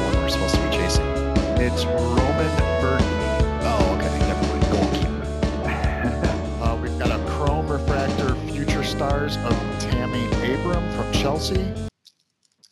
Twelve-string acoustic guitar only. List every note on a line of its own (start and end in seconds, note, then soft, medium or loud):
0.00 0.13 G#3 soft
0.00 0.14 C#4 soft
0.00 0.14 E4 medium
0.14 0.34 C#3 medium
0.14 0.34 E3 medium
0.14 0.35 G#3 medium
0.14 0.33 C#4 medium
0.14 0.32 E4 medium
0.33 0.53 G#3 soft
0.33 0.54 C#4 soft
0.33 0.54 E4 medium
0.53 0.74 E3 medium
0.53 0.75 G#3 medium
0.53 0.75 C#4 medium
0.53 0.73 E4 medium
0.74 0.94 G#3 soft
0.74 0.95 C#4 medium
0.74 0.95 E4 medium
0.94 1.15 C#3 medium
0.94 1.16 E3 medium
0.94 1.16 G#3 medium
0.94 1.15 C#4 medium
0.94 1.13 E4 medium
1.15 1.35 G#3 soft
1.15 1.35 C#4 soft
1.15 1.36 E4 medium
1.34 1.56 E3 medium
1.34 1.56 G#3 medium
1.34 1.56 C#4 medium
1.34 1.54 E4 medium
1.55 1.75 E3 soft
1.55 1.75 A3 medium
1.55 1.76 B3 medium
1.55 1.76 E4 medium
1.75 1.97 E2 medium
1.75 1.97 B2 medium
1.75 1.97 E3 medium
1.75 1.97 A3 medium
1.75 1.97 B3 medium
1.75 1.95 E4 medium
1.96 2.16 E3 medium
1.96 2.16 A3 medium
1.96 2.18 B3 medium
1.96 2.17 E4 medium
2.17 2.38 E3 medium
2.17 2.38 A3 medium
2.17 2.37 B3 medium
2.17 2.37 E4 medium
2.38 2.58 E3 soft
2.38 2.58 A3 soft
2.38 2.58 B3 soft
2.38 2.58 E4 medium
2.58 2.78 E2 medium
2.58 2.79 B2 medium
2.58 2.79 E3 medium
2.58 2.79 A3 medium
2.58 2.79 B3 medium
2.58 2.77 E4 medium
2.79 2.97 E3 soft
2.79 2.98 A3 soft
2.79 2.98 B3 soft
2.79 2.99 E4 soft
2.99 3.19 E3 medium
2.99 3.19 A3 medium
2.99 3.19 B3 medium
2.99 3.17 E4 medium
3.19 3.39 E3 soft
3.19 3.38 A3 soft
3.19 3.40 B3 medium
3.19 3.39 E4 medium
3.39 3.60 D3 medium
3.39 3.60 A3 medium
3.39 3.59 D4 medium
3.39 3.58 F#4 medium
3.59 3.78 A3 soft
3.59 3.79 D4 soft
3.59 3.79 F#4 medium
3.78 4.00 D3 medium
3.78 4.00 A3 medium
3.78 4.00 D4 medium
3.78 3.98 F#4 medium
4.00 4.19 A3 soft
4.00 4.20 D4 medium
4.00 4.20 F#4 medium
4.19 4.41 D3 medium
4.19 4.41 A3 medium
4.19 4.41 D4 medium
4.19 4.40 F#4 loud
4.41 4.61 A3 soft
4.41 4.62 D4 medium
4.41 4.62 F#4 medium
4.61 4.82 D3 medium
4.61 4.82 A3 medium
4.61 4.82 D4 medium
4.61 4.81 F#4 medium
4.82 5.00 A3 soft
4.82 5.01 D4 medium
4.82 5.02 F#4 medium
5.01 5.22 D3 medium
5.01 5.21 A3 medium
5.01 5.20 D4 medium
5.01 5.19 F#4 medium
5.20 5.41 A3 soft
5.20 5.41 D4 soft
5.20 5.42 F#4 medium
5.41 5.63 D3 medium
5.41 5.63 A3 medium
5.41 5.62 D4 medium
5.41 5.61 F#4 medium
5.62 5.82 A3 medium
5.62 5.83 D4 medium
5.62 5.83 F#4 medium
5.81 6.03 D3 medium
5.81 6.03 A3 medium
5.81 6.02 D4 medium
5.81 6.01 F#4 medium
6.02 6.23 A3 soft
6.02 6.23 D4 soft
6.02 6.24 F#4 medium
6.23 6.45 D3 medium
6.23 6.44 A3 medium
6.23 6.43 D4 medium
6.23 6.42 F#4 medium
6.43 6.65 A3 soft
6.43 6.65 D4 soft
6.43 6.65 F#4 medium
6.64 6.85 D#3 medium
6.64 6.86 A#3 medium
6.64 6.86 C#4 medium
6.64 6.85 G4 medium
6.86 7.06 A#3 soft
6.86 7.07 C#4 medium
6.86 7.06 G4 medium
7.06 7.27 D#3 medium
7.06 7.27 A#3 medium
7.06 7.28 C#4 medium
7.06 7.27 G4 medium
7.28 7.49 A#3 soft
7.28 7.49 C#4 medium
7.28 7.48 G4 medium
7.48 7.68 D#3 medium
7.48 7.69 A#3 medium
7.48 7.69 C#4 medium
7.48 7.68 G4 medium
7.70 7.88 A#3 soft
7.70 7.89 C#4 soft
7.70 7.89 G4 medium
7.88 8.09 D#3 medium
7.88 8.09 A#3 medium
7.88 8.08 C#4 medium
7.88 8.07 G4 medium
8.09 8.30 A#3 soft
8.09 8.29 C#4 soft
8.09 8.29 G4 medium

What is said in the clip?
one we're supposed to be chasing. It's Roman Burki. Oh, okay. Never mind. Goalkeeper. Uh, we've got a chrome refractor future stars of Tammy Abraham from Chelsea.